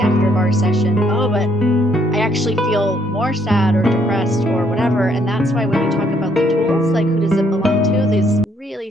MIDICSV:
0, 0, Header, 1, 2, 480
1, 0, Start_track
1, 0, Key_signature, 5, "minor"
1, 0, Tempo, 952381
1, 12, Time_signature, 4, 2, 24, 8
1, 4254, End_track
2, 0, Start_track
2, 0, Title_t, "Hollow-body jazz guitar"
2, 0, Program_c, 0, 26
2, 0, Note_on_c, 0, 71, 112
2, 9, Note_on_c, 0, 44, 77
2, 14, Note_on_c, 0, 56, 56
2, 17, Note_on_c, 0, 59, 51
2, 24, Note_on_c, 0, 66, 51
2, 324, Note_off_c, 0, 66, 0
2, 330, Note_on_c, 0, 66, 52
2, 482, Note_off_c, 0, 56, 0
2, 488, Note_on_c, 0, 56, 67
2, 500, Note_off_c, 0, 71, 0
2, 513, Note_on_c, 0, 68, 59
2, 807, Note_off_c, 0, 59, 0
2, 813, Note_on_c, 0, 59, 49
2, 973, Note_off_c, 0, 66, 0
2, 975, Note_on_c, 0, 51, 74
2, 980, Note_on_c, 0, 66, 56
2, 1296, Note_off_c, 0, 68, 0
2, 1300, Note_on_c, 0, 71, 87
2, 1760, Note_off_c, 0, 44, 0
2, 1766, Note_on_c, 0, 44, 68
2, 1773, Note_off_c, 0, 71, 0
2, 1909, Note_off_c, 0, 56, 0
2, 1913, Note_off_c, 0, 51, 0
2, 1915, Note_off_c, 0, 66, 0
2, 1931, Note_off_c, 0, 44, 0
2, 1934, Note_off_c, 0, 59, 0
2, 1934, Note_on_c, 0, 46, 79
2, 1938, Note_on_c, 0, 58, 66
2, 1941, Note_on_c, 0, 61, 67
2, 1944, Note_on_c, 0, 64, 61
2, 1950, Note_on_c, 0, 68, 71
2, 2242, Note_off_c, 0, 64, 0
2, 2248, Note_on_c, 0, 64, 67
2, 2408, Note_off_c, 0, 46, 0
2, 2410, Note_on_c, 0, 47, 73
2, 2721, Note_on_c, 0, 49, 69
2, 2725, Note_off_c, 0, 47, 0
2, 2872, Note_off_c, 0, 64, 0
2, 2875, Note_off_c, 0, 58, 0
2, 2877, Note_off_c, 0, 61, 0
2, 2885, Note_off_c, 0, 49, 0
2, 2887, Note_on_c, 0, 51, 82
2, 2890, Note_on_c, 0, 55, 67
2, 2892, Note_on_c, 0, 61, 65
2, 2897, Note_on_c, 0, 64, 72
2, 2900, Note_off_c, 0, 68, 0
2, 2902, Note_on_c, 0, 70, 73
2, 3200, Note_off_c, 0, 70, 0
2, 3201, Note_off_c, 0, 64, 0
2, 3206, Note_on_c, 0, 70, 85
2, 3207, Note_on_c, 0, 64, 65
2, 3367, Note_off_c, 0, 51, 0
2, 3369, Note_on_c, 0, 52, 63
2, 3680, Note_off_c, 0, 55, 0
2, 3685, Note_off_c, 0, 52, 0
2, 3686, Note_on_c, 0, 55, 72
2, 3832, Note_off_c, 0, 64, 0
2, 3833, Note_off_c, 0, 61, 0
2, 3852, Note_off_c, 0, 55, 0
2, 3852, Note_off_c, 0, 70, 0
2, 3852, Note_on_c, 0, 44, 74
2, 3854, Note_on_c, 0, 59, 45
2, 3857, Note_on_c, 0, 75, 105
2, 3858, Note_on_c, 0, 63, 43
2, 3863, Note_on_c, 0, 66, 49
2, 4254, Note_off_c, 0, 44, 0
2, 4254, Note_off_c, 0, 59, 0
2, 4254, Note_off_c, 0, 63, 0
2, 4254, Note_off_c, 0, 66, 0
2, 4254, Note_off_c, 0, 75, 0
2, 4254, End_track
0, 0, End_of_file